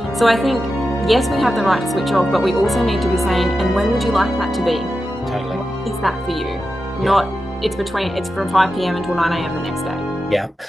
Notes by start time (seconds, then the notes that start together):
0.03 C#2 C#3 A#3 C#4 G4 F5 A#5
0.21 A#5
0.37 A#3 C4 C#6
0.53 F6
0.67 C#3 C#4 F4 F5 A#5 C#6
0.85 A#5
0.99 A#3 A#4 F5
1.17 A#5
1.31 C#2 C#4 C#6
1.50 F6
1.64 A#3 D#4 C#6
1.83 A#5
1.99 C#3 C#4 F4 A#4 F5 A#5
2.17 A#5
2.32 A#4 C#6
2.49 F6
2.63 C#2 C#3 B3 F4 C#5 F5 B5
2.83 B5
2.97 B3 C#6
3.14 F6
3.27 C#3 F4 B4 F5 B5 C#6
3.45 B5
3.60 B4 D#5 F5
3.75 B5
3.90 C#3 C#4 C#5 F5 B5 C#6
4.08 F6
4.22 B3 D#4 C#6
4.39 B5
4.54 D#3 F4 F5
4.71 B5
4.88 F4 B4 C#6
5.04 G#4 F6
5.22 C2 F3 C4 G4 F5 G5 C6
5.41 G5
5.57 C4 C6
5.74 F6
5.90 G4 G#4 C6
6.07 A#4
6.23 C5
6.45 C#5
6.59 C2 E3 C5 G5 A#5 C6
6.79 A#4
6.95 C4 G#4 C#6
7.15 G4
7.30 E3 F4 G4 G5 C6
7.69 C5
8.03 F1 F2 F3 F4 A#4 F5 G#5 C6
8.22 G#5
8.37 C4 D#4 C6
8.55 F6
8.70 G#4 C6
8.89 G#5
9.04 C5 F5
9.20 G#5
9.37 C3 A#4 C6
9.53 F6
9.70 C4 C6
9.86 G#5
10.00 G#4 F5
10.18 G#5
10.35 C5 C6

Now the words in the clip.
So I think yes, we have the right to switch off, but we also need to be saying, and when would you like that to be? Totally. What is that for you? Yeah. Not it's between it's from 5 p.m. until 9 a.m. the next day. Yeah,